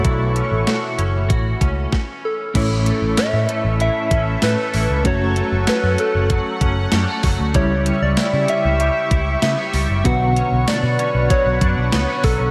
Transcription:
Already playing: fm electric piano B2 A3 E4 F#4 C#5, clean electric guitar A3, analog synth pad A4 E5 F#5 C#6, soft synth lead A4
0.05 picked electric bass B1, clean electric guitar E3, kick, closed hi-hat
0.36 clean electric guitar C#4, closed hi-hat
0.51 picked electric bass A1
0.67 clean electric guitar F#4, snare, closed hi-hat
0.98 picked electric bass F#1, clean electric guitar C#4, closed hi-hat
1.29 picked electric bass A1, clean electric guitar F#4, kick, closed hi-hat
1.61 picked electric bass C#2, clean electric guitar C#4, kick, closed hi-hat
1.93 kick, snare
2.25 soft synth lead A4
2.54 picked electric bass A1, fm electric piano A2 A3 C#4 E4 C#5, clean electric guitar E3, analog synth pad A4 E5 C#6, soft synth lead A4, kick, closed hi-hat, crash
2.86 clean electric guitar A3, closed hi-hat
3.02 picked electric bass A1
3.17 clean electric guitar C#4, soft synth lead E5, muted picked electric bass stroke, snare, closed hi-hat, tambourine
3.33 picked electric bass A2
3.48 clean electric guitar A3, closed hi-hat
3.64 picked electric bass A1
3.80 clean electric guitar E3, soft synth lead E5, closed hi-hat
4.11 picked electric bass A1, clean electric guitar C#4, kick, closed hi-hat
4.42 picked electric bass A2, clean electric guitar A3, soft synth lead B4, snare, closed hi-hat, tambourine
4.74 picked electric bass A1, clean electric guitar E3, open hi-hat
4.90 picked electric bass C#2
5.04 picked electric bass F#1, clean electric guitar F#3, fm electric piano A3 C#4 F#4 C#5, soft synth lead C#5, analog synth pad F#5, kick, closed hi-hat
5.36 clean electric guitar A3, closed hi-hat
5.52 picked electric bass F#1
5.67 clean electric guitar C#4, soft synth lead B4, muted picked electric bass stroke, snare, closed hi-hat, tambourine
5.83 picked electric bass F#2
5.98 clean electric guitar A3, soft synth lead A4, closed hi-hat
6.15 picked electric bass F#1
6.30 clean electric guitar F#3, kick, closed hi-hat
6.61 picked electric bass F#1, clean electric guitar C#4, kick, closed hi-hat
6.92 picked electric bass F#2, clean electric guitar G3, snare, closed hi-hat, tambourine
7.08 clean electric guitar A3
7.23 picked electric bass F#1, clean electric guitar F#3, kick, open hi-hat
7.40 picked electric bass D2
7.54 picked electric bass C#2, fm electric piano C#3 G3 E4 E5, clean electric guitar G3, analog synth pad G4 E5, soft synth lead C#5, kick, closed hi-hat
7.86 clean electric guitar C#4, closed hi-hat
8.02 picked electric bass C#2, soft synth lead D5
8.17 clean electric guitar E4, muted picked electric bass stroke, snare, closed hi-hat, tambourine
8.33 picked electric bass C#3
8.48 clean electric guitar C#4, soft synth lead E5, closed hi-hat
8.65 picked electric bass C#2
8.79 clean electric guitar G3, soft synth lead E5, closed hi-hat
9.11 picked electric bass C#2, clean electric guitar E4, kick, closed hi-hat
9.42 picked electric bass C#3, clean electric guitar B3, soft synth lead E5, snare, closed hi-hat, tambourine
9.58 clean electric guitar C#4
9.73 picked electric bass C#2, clean electric guitar G3, open hi-hat
9.89 picked electric bass F#1
10.04 picked electric bass B1, fm electric piano B2 D3 B3 F#4 B4, clean electric guitar F#3, analog synth pad B4 F#5, soft synth lead F#5, kick, closed hi-hat
10.36 clean electric guitar C#4, closed hi-hat
10.52 picked electric bass B1
10.67 clean electric guitar D4, soft synth lead D5, muted picked electric bass stroke, snare, closed hi-hat, tambourine
10.83 picked electric bass B2
10.99 clean electric guitar C#4, closed hi-hat
11.14 picked electric bass B1
11.30 clean electric guitar F#3, soft synth lead C#5, kick, closed hi-hat
11.46 picked electric bass B1
11.61 picked electric bass F#2, clean electric guitar D4, kick, closed hi-hat
11.77 picked electric bass B1
11.92 picked electric bass C#2, clean electric guitar B3, snare, closed hi-hat, tambourine
12.09 clean electric guitar C#4
12.24 picked electric bass B1, clean electric guitar F#3, soft synth lead A4, kick, open hi-hat
12.40 picked electric bass B1

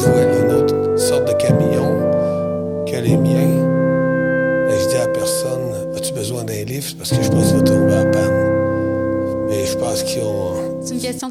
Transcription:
0.03 grand piano G1 D3 B3 G4, clarinet B4
0.50 clarinet A4
0.99 clarinet B4
1.24 clarinet D5
1.49 grand piano G1 F3 B3 A4, clarinet C5
1.98 clarinet D5
3.06 grand piano C2 E3 C4 G4, clarinet C5
7.09 grand piano C2, clarinet C5
7.21 grand piano G2
7.32 grand piano E3
7.42 grand piano G3
7.53 grand piano C4
7.63 grand piano E4

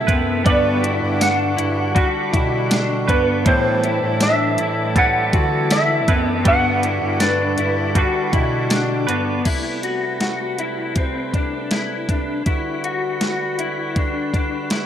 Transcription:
Already playing: tonewheel organ C3 A3 A4, clean electric guitar G3, electric slide guitar E5
0.07 bass clarinet F#2, clean electric guitar B3 C4 E4 B4, kick, closed hi-hat
0.44 bass clarinet G2, tonewheel organ D3 G3 D4 F#4, clean electric guitar G3 B3 D4, electric slide guitar D5, kick, closed hi-hat
0.48 clean electric guitar F#4 B4
0.82 clean electric guitar E4, closed hi-hat
1.02 bass clarinet G2
1.20 clean electric guitar D4, electric slide guitar F#5, snare, closed hi-hat, tambourine
1.56 bass clarinet G2, clean electric guitar E4, closed hi-hat
1.95 clean electric guitar G3 D4 F#4 B4, glockenspiel B6, kick, closed hi-hat
2.32 bass clarinet B2, clean electric guitar E4, kick, closed hi-hat
2.70 clean electric guitar D4, snare, closed hi-hat, tambourine
3.08 bass clarinet G2, clean electric guitar B3 D4 F#4 B4, electric slide guitar B4, kick, closed hi-hat
3.45 clean electric guitar A2 B2 E3 G3, bass clarinet A2, tonewheel organ E3 A3 A4, electric slide guitar C5, kick, closed hi-hat
3.49 clean electric guitar E4
3.83 clean electric guitar E4, closed hi-hat
4.02 bass clarinet A2
4.21 clean electric guitar D4, electric slide guitar E5, snare, closed hi-hat, tambourine
4.58 bass clarinet A2, clean electric guitar E4, closed hi-hat
4.96 clean electric guitar G3 C4 E4 G4 B4, electric slide guitar F#5, glockenspiel A6, kick, closed hi-hat
5.33 bass clarinet D3, clean electric guitar F#4, kick, closed hi-hat
5.71 clean electric guitar E4, electric slide guitar E5, glockenspiel E6, snare, closed hi-hat, tambourine
6.08 bass clarinet F#2, clean electric guitar B3 C4 E4 B4, kick, closed hi-hat
6.28 electric slide guitar D5
6.45 bass clarinet G2, tonewheel organ D3 G3 F#4, clean electric guitar G3 B3 D4, electric slide guitar F#5, kick, closed hi-hat
6.49 clean electric guitar F#4 B4
6.83 clean electric guitar E4, closed hi-hat
7.02 bass clarinet G2
7.20 clean electric guitar D4, electric slide guitar B4, glockenspiel A6, snare, closed hi-hat, tambourine
7.57 bass clarinet G2, clean electric guitar E4, closed hi-hat
7.95 clean electric guitar G3 D4 F#4 B4, kick, closed hi-hat
8.33 bass clarinet B2, clean electric guitar E4, kick, closed hi-hat
8.70 clean electric guitar D4, snare, closed hi-hat, tambourine
9.07 bass clarinet G2, clean electric guitar B3 D4 F#4 B4, closed hi-hat
9.45 tonewheel organ C3 G3 A3 B4, clean electric guitar E4, kick, closed hi-hat, crash
9.83 clean electric guitar F#4, closed hi-hat
10.21 clean electric guitar F#4, snare, closed hi-hat
10.58 clean electric guitar E4, closed hi-hat
10.96 clean electric guitar C4, kick, closed hi-hat
11.34 clean electric guitar D4, kick, closed hi-hat
11.71 clean electric guitar E4, snare, closed hi-hat
12.09 clean electric guitar D4, kick, closed hi-hat
12.46 tonewheel organ D3 G3 F#4 B4, clean electric guitar E4, kick, closed hi-hat
12.84 clean electric guitar F#4, closed hi-hat
13.21 clean electric guitar F#4, snare, closed hi-hat
13.59 clean electric guitar E4, closed hi-hat
13.96 clean electric guitar D4, kick, closed hi-hat
14.33 clean electric guitar D4, kick, closed hi-hat
14.70 clean electric guitar E4, snare, closed hi-hat

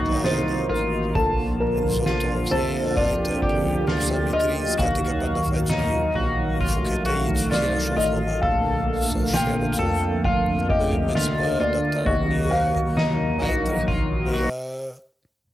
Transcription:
Already playing: analog synth bass A#1, analog synth pad D#3 F#3 A#3 D#4, clean electric guitar F#4
0.02 floor tom
0.24 analog synth bass C2, clean electric guitar F4, felt piano C5, snare
0.69 analog synth bass A1, clean electric guitar F4, felt piano A#4
1.15 analog synth bass A#1, analog synth pad D3 F3 F4, felt piano A4, clean electric guitar A5, kick, floor tom
1.60 felt piano A#4
1.84 floor tom
2.06 clean electric guitar F4, snare
2.51 analog synth bass F2, clean electric guitar A4, felt piano C5, floor tom
2.96 clean electric guitar F4, analog synth pad G4, felt piano D5, kick, floor tom
3.42 clean electric guitar G4, kick
3.65 floor tom
3.87 analog synth bass D2, clean electric guitar F4, snare
4.33 analog synth bass D2, clean electric guitar F4, felt piano D#5
4.78 analog synth bass D#2, analog synth pad D#3 F#3 F5, clean electric guitar F#4, felt piano F5, kick, floor tom
5.47 floor tom
5.70 clean electric guitar D#4, snare
6.15 analog synth bass A#1, clean electric guitar F#4, floor tom
6.61 analog synth pad A3, clean electric guitar F4, kick, floor tom
7.06 clean electric guitar F#4
7.29 floor tom
7.51 analog synth bass C2, clean electric guitar F4, felt piano D5, snare
7.97 analog synth bass A1, clean electric guitar F4, felt piano D#5
8.41 analog synth bass A#1, analog synth pad D3 A#3, clean electric guitar A4, felt piano F5, kick, floor tom
9.11 floor tom
9.33 clean electric guitar F4, felt piano G5, snare
9.79 analog synth bass F2, clean electric guitar A4, floor tom
10.24 clean electric guitar F4, felt piano F5, kick, floor tom
10.69 clean electric guitar G4, felt piano D#5, kick
10.93 floor tom
11.15 analog synth bass D2, clean electric guitar F4, snare
11.60 analog synth bass D2, clean electric guitar F4, felt piano D5
12.06 analog synth bass D#2, analog synth pad D#3 F#3, clean electric guitar F#4, felt piano D#5, kick, floor tom
12.51 felt piano F5
12.75 floor tom
12.97 clean electric guitar D#4, felt piano D#5, snare
13.42 analog synth bass A#1, clean electric guitar F#4, floor tom
13.88 analog synth pad D#4, clean electric guitar F4, kick, floor tom
14.34 clean electric guitar F#4

